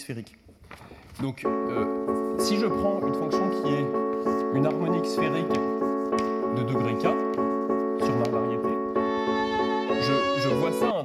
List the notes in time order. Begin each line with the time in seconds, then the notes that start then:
1.45 A3 C#4 F#4
1.76 A3 C#4 F#4
2.07 A3 C#4 F#4
2.38 A3 C#4 F#4
2.70 A3 C#4 F#4
3.02 A3 C#4 F#4
3.32 A3 C#4 F#4
3.63 A3 C#4 F#4
3.93 A3 C#4 F#4
4.25 A3 C#4 F#4
4.55 A3 C#4 F#4
4.87 A3 C#4 F#4
5.17 A3 C#4 F#4
5.49 A3 C#4 F#4
5.81 A3 C#4 F#4
6.12 A3 C#4 F#4
6.42 A3 C#4 F#4
6.74 A3 C#4 F#4
7.04 A3 C#4 F#4
7.37 A3 C#4 F#4
7.69 A3 C#4 F#4
8.00 A3 C#4 F#4
8.32 A3 C#4 F#4
8.63 A3 C#4 F#4
8.95 A3 C#4 F#4 A4
9.27 A3 C#4 F#4
9.58 A3 C#4 F#4
9.89 A3 C#4 F#4 C#5
10.20 C#4 F#4
10.50 A3 C#4 F#4 B4
10.81 A3 C#4 F#4 A4